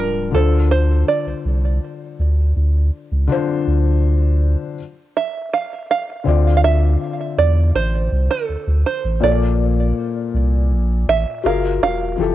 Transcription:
Already playing: C#1 G3 D4 F4 A#4
0.31 D2 D3 D4 F4 A4
0.36 C5
0.71 C5
1.09 D5
1.27 C2
1.45 C2
2.19 D2
2.56 D2
3.12 C#2
3.28 D3 D4 F4
3.32 C5
3.67 D2
5.17 E5
5.53 F5
5.91 F5
6.24 D2 D3 C4 F4
6.28 D5
6.57 F5
6.64 E5
7.38 E2 D5
7.75 A1 C5
8.12 C2
8.31 A4
8.49 D2
8.67 D2
8.86 C5
9.04 A1
9.20 A#1 A#2 A#3 A4 D5
9.25 C#5
9.31 D5
10.34 C2
10.71 A#1
11.08 A1 E5
11.44 F#1 F#3 F4 G#4 A#4 F5
11.82 E1 F5
12.16 F1 E3 F3 G4
12.21 A4

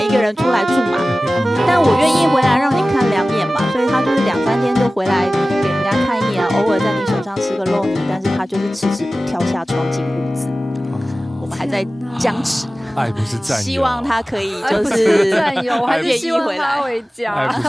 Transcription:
Already playing: G#4
0.09 G#3 C4 F4 G#4
0.38 F3 C4 F4 G#4
0.68 F3 C4 F4 G#4
0.86 C4 F4 G#4
0.98 F3 C4 F4 G#4 D5
1.27 F3 C4 F4 G#4 C5
1.45 A#4
1.55 G2 D3 F3 B3 D4 F#4 G4 G#4 B4
1.84 G2 D3 F3 B3 D4 F#4 G4 G#4 B4
2.01 F3 B3 D4 G4
2.14 G2 D3 F3 B3 D4 G4
2.42 G2 D3 F3 B3 D4 G4
2.71 D#3 G3 A#3 D4 G4
3.00 D#3 G3 A#3 D4 G4
3.17 A#3 D4 G4
3.28 D#3 G3 A#3 D4 G4 D5
3.48 D5
3.58 D#3 G3 A#3 D4 G4 C5
3.77 A#4
3.88 C3 G3 A#3 D#4 G4 D5
4.06 G4 A4 C5
4.17 C3 G3 A#3 D#4 G4
4.33 A#3 D#4 G4 A#4
4.46 C3 G3 A#3 D4 D#4 E4 G4
4.75 C3 G3 A#3 D#4 G4
5.05 G2 D3 F3 B3 D4 G4
5.33 G2 D3 F3 B3 D4 G4
5.50 F3 B3 D4 G4
5.62 G2 D3 F3 B3 D4 G4 D5
5.91 G2 D3 F3 B3 D4 G4 C5
6.09 B4
6.20 C3 G3 A#3 D#4 G4 C5
6.38 F4 G4 A#4
6.50 C3 G3 A#3 D#4 G4
6.66 A#3 D#4 G4 A#4
6.79 C3 G3 A#3 D#4 G4 C5
7.07 C3 G3 A#3 D#4 G4
7.36 F3 C4 D#4 G#4
7.66 F3 C4 D#4 G#4
7.82 C4 D#4 G#4
7.95 G2 D3 F3 B3 D4 G4
8.24 G2 D3 F3 B3 D4 G4
8.54 C3 G3 A#3 D#4 G4
8.82 C3 G3 A#3 D#4 G4
8.99 A#3 D#4 G4
9.11 G2 D3 F3 B3 D4 G4
9.40 G2 D3 F3 B3 D4 G4
9.69 C3 G3 A#3 D#4 G4

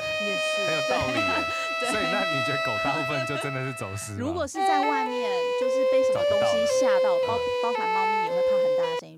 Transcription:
0.00 D#5
1.17 E5
4.56 G4
4.83 A4
5.09 B4
5.62 C5
6.18 D5
6.70 C5
7.23 B4
7.75 A4
8.29 C5
8.84 B4

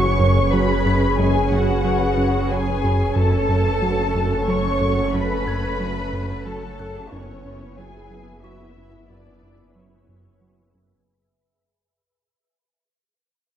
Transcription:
Already playing: F#1 C#4 G#4 B4 C#5 G#5 C#6
0.20 F#2
0.52 F#3 B4 B5
0.86 F#2 B6
1.18 F#2 G#3 C#4 G#4 G#5
1.51 F#2 F#4 F#5
1.85 F#3
2.17 F#2
2.50 F#3 G#4 G#5
2.84 F#2
3.16 F#1 F#2 A3 C#4 A4 C#5 F#5 A5
3.49 F#2
3.82 F#3
4.15 F#2
4.48 F#3 C#5 C#6
4.81 F#2
5.13 F#2 B4 B5
5.47 F#2 G#6
5.80 F#3
6.13 F#2
6.45 F#3 A4 A5
6.79 F#2 F#6
7.12 F#1 F#2 B3 C#4 E4 G#4 B4 C#5 E5
7.45 F#2
7.78 F#3 G#4 G#5
8.10 F#2
8.43 F#3 E4 E5 C#6
8.76 F#2
9.09 F#2 D4 D5
9.42 F#2
9.75 F#3 C#4 C#5
10.08 F#2
10.41 F#3
10.74 F#2

